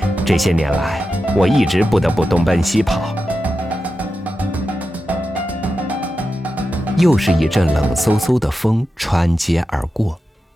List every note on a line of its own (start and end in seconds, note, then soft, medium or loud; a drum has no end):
0.00 0.14 G2 medium
0.00 0.14 G3 medium
0.00 0.25 D4 medium
0.00 0.25 F4 medium
0.00 0.26 C5 medium
0.00 0.66 G5 loud
0.00 pandeiro medium
0.00 tamborim medium
0.00 maracas medium
0.00 surdo soft
0.16 0.69 D3 soft
0.16 0.56 G3 medium
0.16 pandeiro medium
0.16 maracas medium
0.16 surdo loud
0.30 0.67 D4 medium
0.30 0.67 F4 medium
0.30 0.67 C5 medium
0.30 pandeiro soft
0.30 tamborim medium
0.30 maracas soft
0.44 pandeiro medium
0.56 0.69 G2 medium
0.56 pandeiro medium
0.56 maracas medium
0.56 surdo soft
0.69 1.07 G2 medium
0.69 1.23 G3 medium
0.69 0.97 C4 medium
0.69 0.97 E4 soft
0.69 0.97 A4 medium
0.69 0.96 E5 medium
0.73 pandeiro medium
0.73 tamborim medium
0.73 maracas medium
0.73 surdo medium
0.88 pandeiro soft
0.88 maracas soft
0.95 1.11 G5 medium
1.00 pandeiro medium
1.00 tamborim medium
1.09 1.24 G2 medium
1.09 1.35 C4 medium
1.09 1.35 E4 medium
1.09 1.35 A4 medium
1.09 1.14 F5 medium
1.09 pandeiro medium
1.09 maracas medium
1.09 surdo soft
1.24 1.78 G3 medium
1.24 1.50 G3 medium
1.24 1.53 E5 medium
1.28 pandeiro medium
1.28 tamborim medium
1.28 maracas medium
1.28 surdo loud
1.40 1.77 C4 medium
1.40 1.77 E4 medium
1.40 1.77 A4 medium
1.40 pandeiro soft
1.40 tamborim medium
1.40 maracas soft
1.50 2.93 G5 loud
1.54 pandeiro medium
1.54 tamborim medium
1.67 pandeiro medium
1.67 tamborim medium
1.67 maracas medium
1.67 surdo soft
1.80 2.33 A2 medium
1.80 2.16 A2 loud
1.80 2.17 G3 soft
1.80 2.18 C#4 medium
1.80 2.18 E4 medium
1.80 pandeiro medium
1.80 tamborim medium
1.80 maracas medium
1.80 surdo medium
1.96 pandeiro soft
1.96 maracas soft
2.09 pandeiro medium
2.09 tamborim medium
2.09 maracas medium
2.20 2.33 A2 medium
2.20 2.44 G3 medium
2.20 2.44 C#4 medium
2.20 2.45 E4 medium
2.20 pandeiro medium
2.20 tamborim medium
2.20 maracas medium
2.20 surdo soft
2.35 2.87 E3 medium
2.35 2.75 A3 medium
2.35 pandeiro medium
2.35 maracas medium
2.35 surdo medium
2.50 2.86 G3 medium
2.50 2.86 C#4 medium
2.50 2.87 E4 medium
2.50 pandeiro soft
2.50 tamborim medium
2.50 maracas soft
2.63 pandeiro medium
2.75 2.87 A2 medium
2.75 pandeiro medium
2.75 maracas medium
2.75 surdo soft
2.88 3.42 A2 medium
2.88 3.25 A2 medium
2.88 3.27 F#3 medium
2.88 3.27 C4 medium
2.88 3.27 D4 medium
2.88 3.03 E5 medium
2.88 pandeiro medium
2.88 tamborim medium
2.88 maracas medium
2.88 surdo medium
3.03 3.32 D5 medium
3.03 pandeiro soft
3.03 maracas soft
3.17 pandeiro medium
3.17 tamborim medium
3.28 3.42 A2 medium
3.28 3.54 F#3 medium
3.28 3.54 C4 medium
3.28 3.54 D4 medium
3.28 3.72 E5 medium
3.28 pandeiro medium
3.28 maracas medium
3.28 surdo soft
3.44 3.68 D2 medium
3.44 3.97 A2 soft
3.44 pandeiro medium
3.44 tamborim medium
3.44 maracas medium
3.44 surdo medium
3.59 3.96 F#3 medium
3.59 3.96 C4 medium
3.59 3.96 D4 medium
3.59 pandeiro soft
3.59 tamborim medium
3.59 maracas soft
3.70 4.76 G5 medium
3.70 pandeiro medium
3.70 tamborim medium
3.85 pandeiro medium
3.85 tamborim medium
3.85 maracas medium
3.85 surdo soft
3.99 4.34 G2 loud
3.99 4.52 G2 medium
3.99 4.25 F3 soft
3.99 4.25 C4 medium
3.99 4.26 D4 medium
3.99 pandeiro medium
3.99 tamborim medium
3.99 maracas medium
3.99 surdo medium
4.14 pandeiro soft
4.14 maracas soft
4.26 pandeiro medium
4.26 tamborim medium
4.39 4.51 G2 medium
4.39 4.63 F3 medium
4.39 4.63 C4 medium
4.39 4.63 D4 medium
4.39 pandeiro medium
4.39 tamborim medium
4.39 maracas medium
4.39 surdo soft
4.54 5.06 D3 soft
4.54 4.94 G3 medium
4.54 pandeiro medium
4.54 maracas medium
4.54 surdo loud
4.68 5.05 F3 medium
4.68 5.05 C4 medium
4.68 5.05 D4 medium
4.68 pandeiro soft
4.68 tamborim medium
4.68 maracas soft
4.81 pandeiro medium
4.81 maracas medium
4.94 5.06 G2 medium
4.94 pandeiro medium
4.94 maracas medium
4.94 surdo soft
5.08 5.44 D2 medium
5.08 5.61 G2 medium
5.08 5.35 F3 medium
5.08 5.35 C4 medium
5.08 5.35 D4 medium
5.08 5.34 E5 medium
5.08 pandeiro medium
5.08 tamborim medium
5.08 maracas medium
5.08 surdo medium
5.23 pandeiro soft
5.23 maracas soft
5.35 5.87 F5 medium
5.35 pandeiro medium
5.35 tamborim medium
5.35 maracas medium
5.35 surdo soft
5.48 5.61 D2 medium
5.48 5.72 F3 medium
5.48 5.72 C4 soft
5.48 5.72 D4 medium
5.48 pandeiro medium
5.48 maracas medium
5.48 surdo soft
5.63 6.15 D3 medium
5.63 5.87 G3 medium
5.63 pandeiro medium
5.63 tamborim medium
5.63 maracas medium
5.63 surdo medium
5.78 6.14 F3 medium
5.78 6.14 C4 medium
5.78 6.14 D4 medium
5.78 pandeiro soft
5.78 tamborim medium
5.78 maracas soft
5.90 7.23 G5 medium
5.90 pandeiro medium
5.90 tamborim medium
5.90 maracas medium
6.03 pandeiro medium
6.03 tamborim medium
6.03 maracas medium
6.03 surdo soft
6.18 6.53 C2 loud
6.18 6.70 C3 medium
6.18 6.55 G3 medium
6.18 6.55 B3 medium
6.18 6.55 E4 medium
6.18 pandeiro medium
6.18 tamborim medium
6.18 maracas medium
6.18 surdo medium
6.32 pandeiro soft
6.32 maracas soft
6.45 pandeiro medium
6.45 tamborim medium
6.57 6.70 C2 medium
6.57 6.82 G3 medium
6.57 6.82 B3 medium
6.57 6.82 E4 medium
6.57 pandeiro medium
6.57 tamborim medium
6.57 maracas medium
6.57 surdo soft
6.73 7.25 G2 medium
6.73 7.14 C3 medium
6.73 pandeiro medium
6.73 maracas medium
6.73 surdo loud
6.87 7.24 G3 medium
6.87 7.24 B3 medium
6.87 7.24 E4 medium
6.87 pandeiro soft
6.87 tamborim medium
6.87 maracas soft
6.99 pandeiro medium
7.12 7.25 C2 medium
7.12 pandeiro medium
7.12 maracas medium
7.12 surdo soft
7.27 7.68 F2 medium
7.27 7.80 F3 medium
7.27 7.64 C4 medium
7.27 7.65 E4 medium
7.27 7.65 A4 medium
7.27 7.33 E5 medium
7.27 pandeiro medium
7.27 tamborim medium
7.27 maracas medium
7.27 surdo medium
7.41 7.67 D5 medium
7.41 pandeiro soft
7.41 maracas soft
7.55 pandeiro medium
7.55 tamborim medium
7.55 surdo soft
7.67 7.80 C2 medium
7.67 7.91 C4 medium
7.67 7.91 E4 medium
7.67 7.91 A4 medium
7.67 8.06 E5 medium
7.67 pandeiro medium
7.67 maracas medium
7.67 surdo soft
7.83 8.06 F#2 medium
7.83 8.28 C3 medium
7.83 pandeiro medium
7.83 tamborim medium
7.83 maracas medium
7.83 surdo loud
7.97 8.28 C4 medium
7.97 8.28 E4 medium
7.97 8.28 A4 medium
7.97 pandeiro soft
7.97 tamborim medium
7.97 maracas soft
8.09 8.28 G5 medium
8.09 pandeiro medium
8.09 tamborim medium
8.09 maracas medium
8.23 pandeiro medium
8.23 tamborim medium
8.23 maracas medium
8.23 surdo soft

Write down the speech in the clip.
这些年来，我一直不得不东奔西跑。又是一阵冷飕飕的风穿街而过，